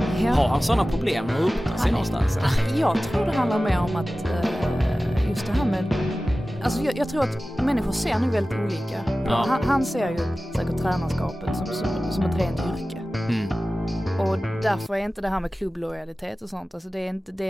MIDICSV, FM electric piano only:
0, 0, Header, 1, 2, 480
1, 0, Start_track
1, 0, Tempo, 740741
1, 472, Time_signature, 4, 2, 24, 8
1, 9634, End_track
2, 0, Start_track
2, 0, Title_t, "FM electric piano"
2, 0, Program_c, 0, 5
2, 0, Control_c, 0, 64, 127
2, 0, Note_on_c, 0, 52, 88
2, 0, Note_on_c, 0, 55, 78
2, 0, Note_on_c, 0, 62, 79
2, 0, Note_on_c, 0, 66, 97
2, 440, Note_off_c, 0, 52, 0
2, 441, Note_off_c, 0, 55, 0
2, 443, Note_off_c, 0, 62, 0
2, 445, Note_off_c, 0, 66, 0
2, 461, Note_on_c, 0, 52, 80
2, 466, Note_on_c, 0, 57, 72
2, 473, Note_on_c, 0, 60, 72
2, 479, Note_on_c, 0, 67, 88
2, 482, Control_c, 0, 64, 0
2, 606, Control_c, 0, 64, 127
2, 2118, Note_off_c, 0, 52, 0
2, 2121, Note_off_c, 0, 57, 0
2, 2124, Note_off_c, 0, 60, 0
2, 2128, Note_off_c, 0, 67, 0
2, 2149, Note_on_c, 0, 52, 78
2, 2152, Note_on_c, 0, 57, 71
2, 2155, Note_on_c, 0, 60, 71
2, 2158, Note_on_c, 0, 67, 86
2, 2362, Note_off_c, 0, 52, 0
2, 2364, Note_off_c, 0, 57, 0
2, 2366, Note_off_c, 0, 60, 0
2, 2367, Note_off_c, 0, 67, 0
2, 2383, Note_on_c, 0, 52, 84
2, 2390, Note_on_c, 0, 55, 81
2, 2395, Note_on_c, 0, 62, 77
2, 2402, Control_c, 0, 64, 0
2, 2403, Note_on_c, 0, 66, 97
2, 2522, Control_c, 0, 64, 127
2, 3559, Note_off_c, 0, 52, 0
2, 3563, Note_off_c, 0, 55, 0
2, 3565, Note_off_c, 0, 62, 0
2, 3569, Note_off_c, 0, 66, 0
2, 3588, Note_on_c, 0, 52, 85
2, 3589, Note_on_c, 0, 55, 82
2, 3594, Note_on_c, 0, 62, 78
2, 3597, Note_on_c, 0, 66, 96
2, 3802, Note_off_c, 0, 52, 0
2, 3802, Note_off_c, 0, 55, 0
2, 3805, Note_off_c, 0, 62, 0
2, 3806, Note_off_c, 0, 66, 0
2, 3827, Note_on_c, 0, 52, 89
2, 3831, Note_on_c, 0, 55, 82
2, 3833, Note_on_c, 0, 62, 82
2, 3837, Note_on_c, 0, 66, 100
2, 4281, Note_off_c, 0, 52, 0
2, 4283, Note_off_c, 0, 55, 0
2, 4284, Note_off_c, 0, 62, 0
2, 4286, Note_off_c, 0, 66, 0
2, 4302, Note_on_c, 0, 52, 74
2, 4310, Note_on_c, 0, 57, 66
2, 4316, Note_on_c, 0, 60, 67
2, 4321, Control_c, 0, 64, 0
2, 4322, Note_on_c, 0, 67, 81
2, 4442, Control_c, 0, 64, 127
2, 5959, Note_off_c, 0, 52, 0
2, 5963, Note_off_c, 0, 57, 0
2, 5966, Note_off_c, 0, 60, 0
2, 5969, Note_off_c, 0, 67, 0
2, 5984, Note_on_c, 0, 52, 73
2, 5988, Note_on_c, 0, 57, 67
2, 5991, Note_on_c, 0, 60, 68
2, 5993, Note_on_c, 0, 67, 83
2, 6200, Note_off_c, 0, 52, 0
2, 6202, Note_off_c, 0, 57, 0
2, 6203, Note_off_c, 0, 60, 0
2, 6204, Note_off_c, 0, 67, 0
2, 6220, Note_on_c, 0, 52, 80
2, 6225, Note_on_c, 0, 55, 73
2, 6232, Note_on_c, 0, 62, 72
2, 6238, Note_on_c, 0, 66, 90
2, 6241, Control_c, 0, 64, 0
2, 6341, Control_c, 0, 64, 127
2, 7398, Note_off_c, 0, 52, 0
2, 7400, Note_off_c, 0, 55, 0
2, 7404, Note_off_c, 0, 62, 0
2, 7407, Note_off_c, 0, 66, 0
2, 7423, Note_on_c, 0, 52, 81
2, 7427, Note_on_c, 0, 55, 74
2, 7431, Note_on_c, 0, 62, 75
2, 7433, Note_on_c, 0, 66, 93
2, 7639, Note_off_c, 0, 52, 0
2, 7642, Note_off_c, 0, 55, 0
2, 7644, Note_off_c, 0, 62, 0
2, 7644, Note_off_c, 0, 66, 0
2, 7665, Note_on_c, 0, 52, 83
2, 7669, Note_on_c, 0, 55, 74
2, 7672, Note_on_c, 0, 62, 77
2, 7674, Note_on_c, 0, 66, 89
2, 8120, Note_off_c, 0, 52, 0
2, 8122, Note_off_c, 0, 55, 0
2, 8124, Note_off_c, 0, 62, 0
2, 8125, Note_off_c, 0, 66, 0
2, 8142, Note_on_c, 0, 52, 75
2, 8147, Note_on_c, 0, 57, 68
2, 8154, Note_on_c, 0, 60, 68
2, 8159, Control_c, 0, 64, 0
2, 8160, Note_on_c, 0, 67, 84
2, 8274, Control_c, 0, 64, 127
2, 9634, Note_off_c, 0, 52, 0
2, 9634, Note_off_c, 0, 57, 0
2, 9634, Note_off_c, 0, 60, 0
2, 9634, Note_off_c, 0, 67, 0
2, 9634, End_track
0, 0, End_of_file